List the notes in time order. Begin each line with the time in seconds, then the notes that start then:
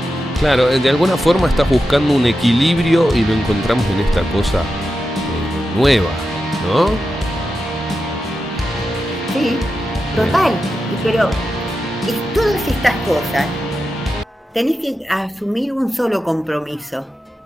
Already playing: F2 C3 F3 A3 C4
0.00 A2 F3 C4 F4 A4, closed hi-hat
0.20 C4 F4 A4
0.35 F2 C3 F3 A3 C4 F4 A4, kick, closed hi-hat
0.39 F3
0.70 F3 C4 F4 A4, closed hi-hat
0.86 F3 C4 F4 A4
1.03 F3 C4 F4 A4, snare, closed hi-hat, tambourine
1.39 D2 F3 C4 F4 A4, kick, closed hi-hat
1.57 C4 F4 A4
1.73 C2 F2 C3 F3, kick, closed hi-hat
1.91 C4 F4 A4
2.09 F3 C4 F4 A4, closed hi-hat
2.24 F2 C4 F4 A4
2.42 F3 C4 F4 A4, snare, closed hi-hat, tambourine
2.60 C4 F4 A4
2.76 A2 F3 C4 F4, closed hi-hat
2.80 A4
2.96 C4 F4 A4
3.10 D#2 D#3 G3 A#3 A#4, kick, closed hi-hat
3.14 A#3 D#4 G4
3.29 snare
3.45 G3 A#3 D#4 G4, closed hi-hat
3.62 A#1 A#3 D#4 G4 A#4
3.78 D#3 G3 A#3 D#4 G4 A#4, snare, closed hi-hat, tambourine
4.12 D#2 G3 A#3 D#4 G4, kick, closed hi-hat
4.17 A#4
4.30 A#3 D#4 G4
4.47 G2 D#3 A#3, kick, closed hi-hat
4.51 D#4
4.64 A#3 D#4 G4 A#4
4.81 G3 A#3 D#4 G4, closed hi-hat
4.85 A#4
5.00 D#3 A#3 D#4 A#4
5.16 D#3 G3 A#3 D#4 G4, snare, closed hi-hat, tambourine
5.33 A#3 D#4 G4
5.50 G2 G3 A#3 D#4 G4 A#4, closed hi-hat
5.68 A#3 D#4 G4 A#4
5.84 D#2 D#3 G3 A#3 D#4 A#4, kick, closed hi-hat
5.89 G4
6.18 G3 A#3 D#4, closed hi-hat
6.23 G4
6.36 D#3 A#3 D#4 G4 A#4
6.52 D#3 G3 A#3 D#4 A#4, snare, closed hi-hat, tambourine
6.57 G4
6.87 C2 G3 A#3 D#4 G4, kick, closed hi-hat
6.91 A#4
7.04 A#3 D#4 G4
7.21 A#1 D#3 A#3, kick, closed hi-hat
7.26 D#4
7.39 A#3 D#4 G4 A#4
7.55 G3 A#4, closed hi-hat
7.59 A#3 D#4 G4
7.74 D#2 A#3 D#4 A#4
7.90 D#3 G3 A#3 D#4 G4, snare, closed hi-hat, tambourine
8.07 A#3 D#4 G4
8.24 G2 G3 A#3 D#4 G4, closed hi-hat
8.29 A#4
8.42 A#3 D#4 G4 A#4
8.59 A#1 A#2 D3 F3 A#3 D4 F4 A#4, kick, crash
8.79 snare
8.94 F3 A#3 D4 A#4, closed hi-hat
9.09 F2 D4 A#4
9.14 F3 A#3
9.28 A#2 D3 F3 A#3 D4, snare, closed hi-hat, tambourine
9.32 A#4
9.61 A#1 F3 A#3 D4, kick, closed hi-hat
9.66 A#4
9.80 F3 A#3 D4 A#4
9.95 D2 A#2 F3 A#3, kick, closed hi-hat
10.13 F3 A#3 D4 A#4
10.29 F3 A#3 D4, closed hi-hat
10.33 A#4
10.45 A#2 A#3 D4 A#4
10.50 F3
10.63 A#2 D3 F3 A#3 D4 A#4, snare, closed hi-hat, tambourine
10.81 F3 A#3 D4 A#4
10.97 D2 F3 A#3 D4, closed hi-hat
11.01 A#4
11.15 F3 A#3 D4 A#4
11.32 A#1 A#2 D3 F3 A#3 D4 F4 A#4, kick, closed hi-hat
11.51 snare
11.67 F3 A#3 D4 A#4, closed hi-hat
11.84 A#2 A#3 D4 A#4
11.88 F3
12.02 A#2 D3 F3 A#3 D4 A#4, snare, closed hi-hat, tambourine
12.35 G1 F3 A#3 D4 A#4, kick, closed hi-hat
12.54 F3 A#3 D4 A#4
12.70 F2 A#2 F3 A#3, kick, closed hi-hat
12.89 F3 A#3 D4 A#4
13.05 F3 A#3 D4 A#4, closed hi-hat
13.20 A#1 F3 A#3 D4 A#4
13.39 A#2 D3 F3 A#3 D4 A#4, snare, closed hi-hat, tambourine
13.56 F3 A#3 D4 A#4
13.70 D2 F3 D4 A#4, closed hi-hat
13.75 A#3 D4 A#4
13.91 F3 A#3 D4 A#4
14.05 G#1 G#2 D#3 G#3 C4 D#4 G#4, kick, closed hi-hat